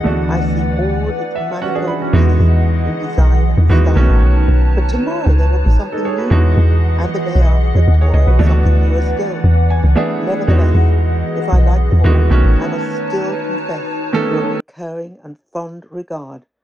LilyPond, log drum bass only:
\new Staff \with { instrumentName = "Log drum bass" } { \clef bass \time 4/4 \key e \major \tempo 4 = 115 r1 | e,8 e,4 r8 b,,8. e,16 dis,8 b,,16 a,,16 | b,,8 b,,4 r8 cis,8. a,,16 r4 | e,8 e,4 r8 b,,8. e,16 dis,8 cis,16 b,,16 |
d,8 d,4 r8 e,8. cis,16 r4 | e,8 e,4 r8 b,,8. e,16 dis,8 b,,16 a,,16 | r1 | }